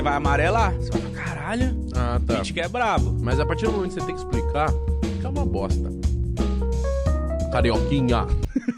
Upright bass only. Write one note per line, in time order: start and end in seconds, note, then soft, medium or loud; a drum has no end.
0.11 muted upright bass stroke soft
0.25 0.90 A#1 medium
0.93 1.58 E1 medium
1.61 2.29 F2 medium
2.29 2.81 D#2 medium
2.84 muted upright bass stroke soft
2.97 3.62 A#1 medium
3.66 4.30 D2 medium
4.33 4.98 D#2 medium
5.02 5.54 F2 medium
5.57 muted upright bass stroke soft
5.70 6.03 C#2 medium
6.04 6.37 A#1 medium
6.38 7.03 C2 medium
7.06 7.71 C#2 medium
7.75 8.26 B1 medium
8.30 muted upright bass stroke soft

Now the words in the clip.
vai amarelar. Você vai falar, caralho, Ah, tá. que é brabo. Mas a partir do momento que você tem que explicar, fica uma bosta. Carioquinha.